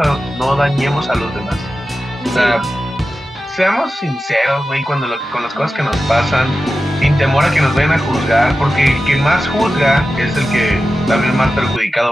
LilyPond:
<<
  \new Staff \with { instrumentName = "Lead electric guitar" } { \time 4/4 \key g \major \tempo 4 = 82 fis'4. a'4. b'4 | a'8 g'4. b'8 c''8 <a a'>8. <g g'>16 | <b b'>8. <d' d''>16 <e' e''>4 <d' d''>4 <d' d''>8. <c' c''>16 | <b b'>4 <b b'>8. <a a'>16 <gis gis'>4. <b b'>8 | }
  \new Staff \with { instrumentName = "Clean electric guitar" } { \time 4/4 \key g \major b,8 fis8 fis8 b8 dis'8 fis'8 dis'8 b8 | r1 | r1 | r1 | }
  \new Staff \with { instrumentName = "Distorted electric guitar" } { \time 4/4 \key g \major r1 | r1 | <g, d g b d' g'>8 <g b d' g'>8 <g, d g b d' g'>16 <g b d' g'>8 <g b d' g'>16 <g b d' g'>16 <g b d' g'>8. <g, d g b d' g'>16 <g b d' g'>16 <g b d' g'>16 <g b d' g'>16 | <e gis b e'>8 <e gis b e'>8 <e gis b e'>16 <gis b e'>8 <gis b e'>16 <e gis b e'>16 <gis b e'>8. <e gis b e'>16 <gis b e'>16 <e gis b e'>16 <gis b e'>16 | }
  \new Staff \with { instrumentName = "Overdriven electric guitar" } { \time 4/4 \key g \major r1 | r1 | <g, d g b d' g'>8 <g b d' g'>16 <g b d' g'>16 <g, d g b d' g'>4~ <g, d g b d' g'>16 <g b d' g'>16 <g b d' g'>8 <g, d g b d' g'>8 <g b d' g'>16 <g b d' g'>16 | <e gis b e'>8 <e gis b e'>16 <gis b e'>16 <e gis b e'>4~ <e gis b e'>16 <gis b e'>16 <e gis b e'>8 <e gis b e'>8 <e gis b e'>16 <gis b e'>16 | }
  \new Staff \with { instrumentName = "Picked electric bass" } { \clef bass \time 4/4 \key g \major b,,8 b,,8 b,,8 b,,8 b,,8 b,,8 b,,8 b,,8 | r1 | g,,8 g,,8 g,,8 g,,8 g,,8 g,,8 g,,4 | e,,4 e,,8 e,,8 e,,8 e,,8 d,8 g,,8 | }
  \new DrumStaff \with { instrumentName = "Drums" } \drummode { \time 4/4 <hh bd>8 hh8 <hh sn>8 <hh bd>8 <hh bd>8 hh8 <hh sn>8 hh8 | <cymc bd>4 r4 r4 r4 | <cymc bd>4 <hho sn>8 bd8 hho8 bd16 sn16 <hho sn>8 bd16 sn16 | <hho bd>4 <hho sn>8 bd8 hho8 bd8 <hho sn>8 bd16 sn16 | }
>>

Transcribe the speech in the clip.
a, no dañemos a los demás. O sea, seamos sinceros, güey, cuando lo- con las cosas que nos pasan, sin temor a que nos vayan a juzgar, porque el que más juzga es el que también más perjudicado